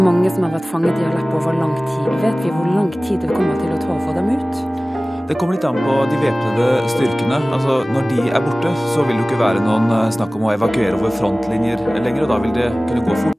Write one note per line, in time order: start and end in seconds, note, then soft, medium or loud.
0.00 0.58 A#2 medium
0.00 0.86 A3 medium
0.00 0.86 C4 medium
0.00 0.87 D4 medium
0.00 0.86 E4 medium
0.00 0.86 F4 medium
0.05 0.42 A5 medium
0.45 0.82 G5 medium
0.83 2.51 C3 medium
0.83 1.62 G#3 medium
0.83 1.62 A#3 medium
0.83 1.63 D#4 medium
0.88 1.64 E4 medium
2.05 2.84 G#3 medium
2.05 2.85 A#3 medium
2.05 2.86 D#4 medium
2.11 2.87 C4 medium
2.49 2.85 D#3 medium
2.90 3.26 E2 medium
3.28 5.44 F2 medium
3.28 4.07 G#3 medium
3.28 4.08 A#3 medium
3.28 4.08 D#4 medium
3.34 3.38 F#4 medium
3.40 4.13 G4 medium
4.94 5.33 G#4 soft
4.94 5.32 F5 medium
5.35 5.54 F4 soft
5.35 5.54 D5 medium
5.56 5.94 D#4 soft
5.56 5.94 C5 medium
5.73 7.41 A#2 medium
5.73 6.51 A3 medium
5.73 6.52 C4 medium
5.73 5.82 C#4 medium
5.73 6.59 C5 medium
5.78 6.54 F4 medium
5.83 6.56 D4 medium
6.57 7.40 A#4 loud
6.95 7.74 A#3 medium
6.95 7.75 C4 medium
6.95 7.76 D4 medium
7.01 7.77 F4 medium
7.38 7.75 C3 medium
7.38 7.81 A4 medium
7.79 8.16 A2 medium
7.79 8.19 G4 medium
8.18 10.38 A#2 medium
8.18 8.96 A#3 medium
8.18 8.97 C4 medium
8.18 8.98 D4 medium
8.18 8.62 F4 medium
8.23 8.28 F#4 medium
8.30 9.02 G4 medium
8.61 9.04 A#4 medium
9.02 9.45 G4 medium
9.40 10.19 A3 medium
9.40 10.20 C4 medium
9.40 10.21 D4 medium
9.40 10.34 F4 medium
9.46 10.22 F4 medium
10.63 12.30 C2 medium
10.63 11.41 G#3 medium
10.63 11.42 A#3 medium
10.63 11.43 D#4 medium
10.68 11.44 E4 medium
11.85 12.64 G#3 medium
11.85 12.65 A#3 medium
11.85 12.28 D#4 medium
11.91 12.29 E4 medium
12.29 12.65 D#2 medium
12.29 12.67 C4 medium
12.29 12.67 G#4 medium
12.69 13.05 E2 medium
12.69 12.89 E4 medium
12.69 12.88 C5 medium
12.90 13.28 A#4 medium
13.07 13.33 F2 medium
13.07 13.33 G3 medium
13.07 13.15 G#3 medium
13.07 13.33 C4 medium
13.13 13.33 A3 medium
13.13 13.33 D#4 medium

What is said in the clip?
mange som har vært fanget i Aleppo over lang tid. Vet vi hvor lang tid det kommer til å ta å få dem ut? Det kommer litt an på de væpnede styrkene. Altså, Når de er borte, så vil det jo ikke være noen eh, snakk om å evakuere over frontlinjer lenger. og Da vil det kunne gå fort,